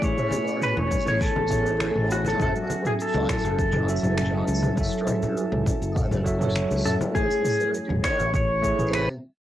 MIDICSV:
0, 0, Header, 1, 6, 480
1, 0, Start_track
1, 0, Key_signature, 3, "major"
1, 0, Tempo, 594059
1, 19, Time_signature, 4, 2, 24, 8
1, 7348, End_track
2, 0, Start_track
2, 0, Title_t, "Pedal steel guitar"
2, 0, Program_c, 0, 26
2, 33, Note_on_c, 0, 73, 112
2, 512, Note_on_c, 0, 71, 98
2, 520, Note_off_c, 0, 73, 0
2, 630, Note_off_c, 0, 71, 0
2, 633, Note_on_c, 0, 73, 82
2, 865, Note_off_c, 0, 73, 0
2, 875, Note_on_c, 0, 73, 93
2, 978, Note_off_c, 0, 73, 0
2, 989, Note_on_c, 0, 69, 96
2, 1710, Note_off_c, 0, 69, 0
2, 1713, Note_on_c, 0, 66, 83
2, 1831, Note_off_c, 0, 66, 0
2, 1840, Note_on_c, 0, 69, 80
2, 1948, Note_off_c, 0, 69, 0
2, 1958, Note_on_c, 0, 69, 103
2, 2073, Note_off_c, 0, 69, 0
2, 2078, Note_on_c, 0, 66, 73
2, 2313, Note_off_c, 0, 66, 0
2, 2316, Note_on_c, 0, 68, 89
2, 2357, Note_off_c, 0, 68, 0
2, 2439, Note_on_c, 0, 69, 96
2, 2661, Note_off_c, 0, 69, 0
2, 2671, Note_on_c, 0, 69, 90
2, 5272, Note_off_c, 0, 69, 0
2, 5539, Note_on_c, 0, 69, 104
2, 5603, Note_off_c, 0, 69, 0
2, 5776, Note_on_c, 0, 68, 109
2, 6225, Note_off_c, 0, 68, 0
2, 6501, Note_on_c, 0, 73, 104
2, 6740, Note_off_c, 0, 73, 0
2, 6749, Note_on_c, 0, 73, 113
2, 7226, Note_off_c, 0, 73, 0
2, 7229, Note_on_c, 0, 71, 98
2, 7348, Note_off_c, 0, 71, 0
2, 7348, End_track
3, 0, Start_track
3, 0, Title_t, "Tine electric piano"
3, 0, Program_c, 1, 4
3, 0, Control_c, 1, 64, 127
3, 0, Note_on_c, 1, 57, 80
3, 0, Note_on_c, 1, 64, 72
3, 0, Note_on_c, 1, 68, 71
3, 0, Note_on_c, 1, 73, 85
3, 3, Note_off_c, 1, 57, 0
3, 3, Note_on_c, 1, 57, 75
3, 17, Note_off_c, 1, 64, 0
3, 17, Note_on_c, 1, 64, 70
3, 32, Note_off_c, 1, 68, 0
3, 32, Note_on_c, 1, 68, 66
3, 44, Note_off_c, 1, 73, 0
3, 44, Note_on_c, 1, 73, 79
3, 1182, Note_off_c, 1, 57, 0
3, 1189, Note_off_c, 1, 64, 0
3, 1197, Note_off_c, 1, 68, 0
3, 1203, Note_off_c, 1, 73, 0
3, 1212, Note_on_c, 1, 57, 80
3, 1217, Note_on_c, 1, 64, 74
3, 1226, Note_on_c, 1, 68, 74
3, 1233, Note_on_c, 1, 73, 94
3, 1405, Note_off_c, 1, 57, 0
3, 1407, Note_off_c, 1, 64, 0
3, 1412, Note_off_c, 1, 68, 0
3, 1416, Note_off_c, 1, 73, 0
3, 1918, Note_on_c, 1, 54, 70
3, 1931, Note_on_c, 1, 66, 66
3, 1947, Note_on_c, 1, 69, 65
3, 1948, Control_c, 1, 64, 0
3, 1959, Note_on_c, 1, 76, 79
3, 2080, Control_c, 1, 64, 127
3, 3100, Note_off_c, 1, 54, 0
3, 3106, Note_off_c, 1, 66, 0
3, 3114, Note_off_c, 1, 69, 0
3, 3120, Note_off_c, 1, 76, 0
3, 3130, Note_on_c, 1, 54, 79
3, 3139, Note_on_c, 1, 66, 77
3, 3145, Note_on_c, 1, 69, 79
3, 3151, Note_on_c, 1, 76, 90
3, 3324, Note_off_c, 1, 54, 0
3, 3328, Note_off_c, 1, 66, 0
3, 3331, Note_off_c, 1, 69, 0
3, 3335, Note_off_c, 1, 76, 0
3, 3842, Note_on_c, 1, 54, 78
3, 3856, Note_on_c, 1, 66, 66
3, 3870, Note_on_c, 1, 69, 69
3, 3884, Note_on_c, 1, 76, 87
3, 5022, Note_off_c, 1, 54, 0
3, 5029, Note_off_c, 1, 66, 0
3, 5036, Note_off_c, 1, 69, 0
3, 5043, Note_off_c, 1, 76, 0
3, 5047, Note_on_c, 1, 54, 96
3, 5054, Note_on_c, 1, 66, 92
3, 5061, Note_on_c, 1, 69, 87
3, 5069, Note_on_c, 1, 76, 104
3, 5152, Note_off_c, 1, 54, 0
3, 5160, Note_off_c, 1, 66, 0
3, 5162, Note_on_c, 1, 54, 90
3, 5163, Note_off_c, 1, 69, 0
3, 5167, Note_off_c, 1, 76, 0
3, 5176, Note_on_c, 1, 66, 78
3, 5189, Note_on_c, 1, 69, 82
3, 5204, Note_on_c, 1, 73, 101
3, 5741, Note_off_c, 1, 54, 0
3, 5748, Note_off_c, 1, 66, 0
3, 5754, Note_off_c, 1, 69, 0
3, 5757, Note_on_c, 1, 57, 74
3, 5762, Note_off_c, 1, 73, 0
3, 5772, Note_on_c, 1, 64, 70
3, 5786, Note_on_c, 1, 68, 66
3, 5789, Control_c, 1, 64, 0
3, 5799, Note_on_c, 1, 73, 76
3, 5948, Control_c, 1, 64, 127
3, 6940, Note_off_c, 1, 57, 0
3, 6947, Note_off_c, 1, 64, 0
3, 6954, Note_off_c, 1, 68, 0
3, 6960, Note_off_c, 1, 73, 0
3, 6967, Note_on_c, 1, 57, 96
3, 6975, Note_on_c, 1, 64, 83
3, 6982, Note_on_c, 1, 68, 86
3, 6990, Note_on_c, 1, 73, 99
3, 7067, Note_off_c, 1, 57, 0
3, 7077, Note_on_c, 1, 57, 87
3, 7080, Note_off_c, 1, 64, 0
3, 7084, Note_off_c, 1, 68, 0
3, 7088, Note_off_c, 1, 73, 0
3, 7093, Note_on_c, 1, 64, 82
3, 7107, Note_on_c, 1, 68, 79
3, 7120, Note_on_c, 1, 71, 92
3, 7348, Note_off_c, 1, 57, 0
3, 7348, Note_off_c, 1, 64, 0
3, 7348, Note_off_c, 1, 68, 0
3, 7348, Note_off_c, 1, 71, 0
3, 7348, End_track
4, 0, Start_track
4, 0, Title_t, "Ambient pad"
4, 0, Program_c, 2, 92
4, 0, Note_on_c, 2, 61, 89
4, 0, Note_on_c, 2, 80, 83
4, 19, Note_on_c, 2, 59, 74
4, 1907, Note_off_c, 2, 80, 0
4, 1909, Note_off_c, 2, 61, 0
4, 1919, Note_off_c, 2, 59, 0
4, 1938, Note_on_c, 2, 64, 73
4, 1938, Note_on_c, 2, 69, 85
4, 1938, Note_on_c, 2, 80, 72
4, 1940, Note_on_c, 2, 54, 81
4, 1942, Note_on_c, 2, 61, 72
4, 5746, Note_off_c, 2, 64, 0
4, 5746, Note_off_c, 2, 69, 0
4, 5746, Note_off_c, 2, 80, 0
4, 5747, Note_off_c, 2, 54, 0
4, 5748, Note_off_c, 2, 61, 0
4, 7348, End_track
5, 0, Start_track
5, 0, Title_t, "Fingered electric bass"
5, 0, Program_c, 3, 33
5, 18, Note_on_c, 3, 33, 95
5, 108, Note_off_c, 3, 33, 0
5, 622, Note_on_c, 3, 28, 96
5, 708, Note_off_c, 3, 28, 0
5, 860, Note_on_c, 3, 33, 86
5, 1035, Note_off_c, 3, 33, 0
5, 1100, Note_on_c, 3, 33, 77
5, 1528, Note_off_c, 3, 33, 0
5, 1579, Note_on_c, 3, 33, 76
5, 1887, Note_off_c, 3, 33, 0
5, 1936, Note_on_c, 3, 30, 95
5, 2027, Note_off_c, 3, 30, 0
5, 2539, Note_on_c, 3, 37, 104
5, 2626, Note_off_c, 3, 37, 0
5, 2782, Note_on_c, 3, 30, 96
5, 3209, Note_off_c, 3, 30, 0
5, 3260, Note_on_c, 3, 30, 84
5, 3568, Note_off_c, 3, 30, 0
5, 3621, Note_on_c, 3, 37, 100
5, 3797, Note_off_c, 3, 37, 0
5, 3858, Note_on_c, 3, 30, 98
5, 3947, Note_off_c, 3, 30, 0
5, 4461, Note_on_c, 3, 37, 102
5, 4547, Note_off_c, 3, 37, 0
5, 4701, Note_on_c, 3, 30, 95
5, 4876, Note_off_c, 3, 30, 0
5, 4942, Note_on_c, 3, 30, 82
5, 5369, Note_off_c, 3, 30, 0
5, 5421, Note_on_c, 3, 37, 83
5, 5507, Note_off_c, 3, 37, 0
5, 5538, Note_on_c, 3, 42, 84
5, 5628, Note_off_c, 3, 42, 0
5, 5777, Note_on_c, 3, 33, 95
5, 5867, Note_off_c, 3, 33, 0
5, 6383, Note_on_c, 3, 28, 102
5, 6468, Note_off_c, 3, 28, 0
5, 6624, Note_on_c, 3, 33, 97
5, 7050, Note_off_c, 3, 33, 0
5, 7102, Note_on_c, 3, 33, 94
5, 7348, Note_off_c, 3, 33, 0
5, 7348, End_track
6, 0, Start_track
6, 0, Title_t, "Drums"
6, 16, Note_on_c, 9, 36, 107
6, 21, Note_on_c, 9, 69, 43
6, 97, Note_off_c, 9, 36, 0
6, 102, Note_off_c, 9, 69, 0
6, 142, Note_on_c, 9, 45, 74
6, 145, Note_on_c, 9, 69, 29
6, 223, Note_off_c, 9, 45, 0
6, 226, Note_off_c, 9, 69, 0
6, 249, Note_on_c, 9, 63, 89
6, 260, Note_on_c, 9, 69, 70
6, 330, Note_off_c, 9, 63, 0
6, 341, Note_off_c, 9, 69, 0
6, 384, Note_on_c, 9, 69, 28
6, 464, Note_off_c, 9, 69, 0
6, 499, Note_on_c, 9, 45, 75
6, 502, Note_on_c, 9, 69, 40
6, 580, Note_off_c, 9, 45, 0
6, 582, Note_off_c, 9, 69, 0
6, 622, Note_on_c, 9, 63, 68
6, 703, Note_off_c, 9, 63, 0
6, 737, Note_on_c, 9, 36, 98
6, 740, Note_on_c, 9, 69, 73
6, 741, Note_on_c, 9, 64, 68
6, 818, Note_off_c, 9, 36, 0
6, 821, Note_off_c, 9, 69, 0
6, 822, Note_off_c, 9, 64, 0
6, 863, Note_on_c, 9, 45, 73
6, 865, Note_on_c, 9, 69, 29
6, 943, Note_off_c, 9, 45, 0
6, 946, Note_off_c, 9, 69, 0
6, 977, Note_on_c, 9, 36, 113
6, 983, Note_on_c, 9, 69, 39
6, 1058, Note_off_c, 9, 36, 0
6, 1064, Note_off_c, 9, 69, 0
6, 1100, Note_on_c, 9, 63, 96
6, 1181, Note_off_c, 9, 63, 0
6, 1217, Note_on_c, 9, 36, 60
6, 1219, Note_on_c, 9, 45, 74
6, 1222, Note_on_c, 9, 69, 64
6, 1298, Note_off_c, 9, 36, 0
6, 1300, Note_off_c, 9, 45, 0
6, 1303, Note_off_c, 9, 69, 0
6, 1343, Note_on_c, 9, 69, 29
6, 1424, Note_off_c, 9, 69, 0
6, 1457, Note_on_c, 9, 26, 68
6, 1458, Note_on_c, 9, 63, 55
6, 1460, Note_on_c, 9, 69, 40
6, 1538, Note_off_c, 9, 26, 0
6, 1538, Note_off_c, 9, 63, 0
6, 1540, Note_off_c, 9, 69, 0
6, 1580, Note_on_c, 9, 45, 79
6, 1660, Note_off_c, 9, 45, 0
6, 1703, Note_on_c, 9, 69, 68
6, 1784, Note_off_c, 9, 69, 0
6, 1816, Note_on_c, 9, 63, 81
6, 1825, Note_on_c, 9, 69, 33
6, 1897, Note_off_c, 9, 63, 0
6, 1906, Note_off_c, 9, 69, 0
6, 1936, Note_on_c, 9, 36, 104
6, 1941, Note_on_c, 9, 45, 74
6, 1944, Note_on_c, 9, 69, 40
6, 2017, Note_off_c, 9, 36, 0
6, 2022, Note_off_c, 9, 45, 0
6, 2024, Note_off_c, 9, 69, 0
6, 2064, Note_on_c, 9, 69, 29
6, 2145, Note_off_c, 9, 69, 0
6, 2181, Note_on_c, 9, 63, 74
6, 2183, Note_on_c, 9, 69, 70
6, 2262, Note_off_c, 9, 63, 0
6, 2264, Note_off_c, 9, 69, 0
6, 2303, Note_on_c, 9, 45, 80
6, 2306, Note_on_c, 9, 69, 30
6, 2384, Note_off_c, 9, 45, 0
6, 2387, Note_off_c, 9, 69, 0
6, 2426, Note_on_c, 9, 69, 42
6, 2507, Note_off_c, 9, 69, 0
6, 2546, Note_on_c, 9, 63, 63
6, 2627, Note_off_c, 9, 63, 0
6, 2657, Note_on_c, 9, 36, 96
6, 2659, Note_on_c, 9, 26, 70
6, 2659, Note_on_c, 9, 45, 76
6, 2662, Note_on_c, 9, 69, 74
6, 2737, Note_off_c, 9, 36, 0
6, 2740, Note_off_c, 9, 26, 0
6, 2740, Note_off_c, 9, 45, 0
6, 2743, Note_off_c, 9, 69, 0
6, 2785, Note_on_c, 9, 69, 32
6, 2866, Note_off_c, 9, 69, 0
6, 2897, Note_on_c, 9, 36, 105
6, 2901, Note_on_c, 9, 69, 39
6, 2978, Note_off_c, 9, 36, 0
6, 2982, Note_off_c, 9, 69, 0
6, 3012, Note_on_c, 9, 63, 89
6, 3020, Note_on_c, 9, 45, 75
6, 3093, Note_off_c, 9, 63, 0
6, 3101, Note_off_c, 9, 45, 0
6, 3141, Note_on_c, 9, 69, 72
6, 3221, Note_off_c, 9, 69, 0
6, 3257, Note_on_c, 9, 64, 84
6, 3262, Note_on_c, 9, 69, 30
6, 3338, Note_off_c, 9, 64, 0
6, 3343, Note_off_c, 9, 69, 0
6, 3374, Note_on_c, 9, 26, 72
6, 3374, Note_on_c, 9, 45, 75
6, 3377, Note_on_c, 9, 63, 59
6, 3377, Note_on_c, 9, 69, 37
6, 3455, Note_off_c, 9, 26, 0
6, 3455, Note_off_c, 9, 45, 0
6, 3458, Note_off_c, 9, 63, 0
6, 3458, Note_off_c, 9, 69, 0
6, 3617, Note_on_c, 9, 69, 62
6, 3698, Note_off_c, 9, 69, 0
6, 3739, Note_on_c, 9, 45, 85
6, 3739, Note_on_c, 9, 63, 80
6, 3742, Note_on_c, 9, 69, 31
6, 3820, Note_off_c, 9, 45, 0
6, 3820, Note_off_c, 9, 63, 0
6, 3823, Note_off_c, 9, 69, 0
6, 3857, Note_on_c, 9, 36, 107
6, 3858, Note_on_c, 9, 69, 42
6, 3937, Note_off_c, 9, 36, 0
6, 3939, Note_off_c, 9, 69, 0
6, 3981, Note_on_c, 9, 69, 28
6, 4062, Note_off_c, 9, 69, 0
6, 4096, Note_on_c, 9, 63, 83
6, 4097, Note_on_c, 9, 45, 78
6, 4100, Note_on_c, 9, 69, 77
6, 4177, Note_off_c, 9, 63, 0
6, 4178, Note_off_c, 9, 45, 0
6, 4181, Note_off_c, 9, 69, 0
6, 4221, Note_on_c, 9, 69, 30
6, 4225, Note_on_c, 9, 64, 79
6, 4302, Note_off_c, 9, 69, 0
6, 4306, Note_off_c, 9, 64, 0
6, 4340, Note_on_c, 9, 69, 43
6, 4421, Note_off_c, 9, 69, 0
6, 4460, Note_on_c, 9, 63, 64
6, 4461, Note_on_c, 9, 45, 86
6, 4541, Note_off_c, 9, 63, 0
6, 4542, Note_off_c, 9, 45, 0
6, 4576, Note_on_c, 9, 36, 102
6, 4581, Note_on_c, 9, 69, 72
6, 4584, Note_on_c, 9, 64, 84
6, 4657, Note_off_c, 9, 36, 0
6, 4662, Note_off_c, 9, 69, 0
6, 4665, Note_off_c, 9, 64, 0
6, 4705, Note_on_c, 9, 69, 30
6, 4785, Note_off_c, 9, 69, 0
6, 4816, Note_on_c, 9, 36, 116
6, 4821, Note_on_c, 9, 45, 82
6, 4824, Note_on_c, 9, 69, 41
6, 4897, Note_off_c, 9, 36, 0
6, 4902, Note_off_c, 9, 45, 0
6, 4905, Note_off_c, 9, 69, 0
6, 4940, Note_on_c, 9, 63, 79
6, 4940, Note_on_c, 9, 64, 77
6, 4947, Note_on_c, 9, 69, 28
6, 5021, Note_off_c, 9, 63, 0
6, 5021, Note_off_c, 9, 64, 0
6, 5027, Note_off_c, 9, 69, 0
6, 5057, Note_on_c, 9, 36, 59
6, 5061, Note_on_c, 9, 69, 67
6, 5137, Note_off_c, 9, 36, 0
6, 5142, Note_off_c, 9, 69, 0
6, 5180, Note_on_c, 9, 45, 76
6, 5183, Note_on_c, 9, 69, 33
6, 5261, Note_off_c, 9, 45, 0
6, 5264, Note_off_c, 9, 69, 0
6, 5297, Note_on_c, 9, 26, 71
6, 5300, Note_on_c, 9, 69, 40
6, 5304, Note_on_c, 9, 63, 61
6, 5378, Note_off_c, 9, 26, 0
6, 5381, Note_off_c, 9, 69, 0
6, 5385, Note_off_c, 9, 63, 0
6, 5422, Note_on_c, 9, 69, 28
6, 5502, Note_off_c, 9, 69, 0
6, 5538, Note_on_c, 9, 45, 76
6, 5541, Note_on_c, 9, 69, 67
6, 5619, Note_off_c, 9, 45, 0
6, 5622, Note_off_c, 9, 69, 0
6, 5663, Note_on_c, 9, 63, 92
6, 5666, Note_on_c, 9, 69, 31
6, 5744, Note_off_c, 9, 63, 0
6, 5747, Note_off_c, 9, 69, 0
6, 5777, Note_on_c, 9, 36, 110
6, 5782, Note_on_c, 9, 69, 42
6, 5858, Note_off_c, 9, 36, 0
6, 5863, Note_off_c, 9, 69, 0
6, 5903, Note_on_c, 9, 69, 32
6, 5984, Note_off_c, 9, 69, 0
6, 6018, Note_on_c, 9, 45, 77
6, 6021, Note_on_c, 9, 69, 75
6, 6099, Note_off_c, 9, 45, 0
6, 6101, Note_off_c, 9, 69, 0
6, 6142, Note_on_c, 9, 69, 31
6, 6223, Note_off_c, 9, 69, 0
6, 6257, Note_on_c, 9, 69, 45
6, 6338, Note_off_c, 9, 69, 0
6, 6377, Note_on_c, 9, 45, 83
6, 6457, Note_off_c, 9, 45, 0
6, 6495, Note_on_c, 9, 26, 80
6, 6497, Note_on_c, 9, 36, 97
6, 6498, Note_on_c, 9, 69, 70
6, 6576, Note_off_c, 9, 26, 0
6, 6578, Note_off_c, 9, 36, 0
6, 6579, Note_off_c, 9, 69, 0
6, 6622, Note_on_c, 9, 69, 33
6, 6703, Note_off_c, 9, 69, 0
6, 6736, Note_on_c, 9, 36, 127
6, 6737, Note_on_c, 9, 45, 84
6, 6740, Note_on_c, 9, 69, 41
6, 6817, Note_off_c, 9, 36, 0
6, 6818, Note_off_c, 9, 45, 0
6, 6821, Note_off_c, 9, 69, 0
6, 6977, Note_on_c, 9, 36, 62
6, 6981, Note_on_c, 9, 69, 73
6, 7057, Note_off_c, 9, 36, 0
6, 7061, Note_off_c, 9, 69, 0
6, 7101, Note_on_c, 9, 45, 77
6, 7104, Note_on_c, 9, 69, 32
6, 7182, Note_off_c, 9, 45, 0
6, 7185, Note_off_c, 9, 69, 0
6, 7219, Note_on_c, 9, 26, 76
6, 7221, Note_on_c, 9, 69, 42
6, 7299, Note_off_c, 9, 26, 0
6, 7302, Note_off_c, 9, 69, 0
6, 7348, End_track
0, 0, End_of_file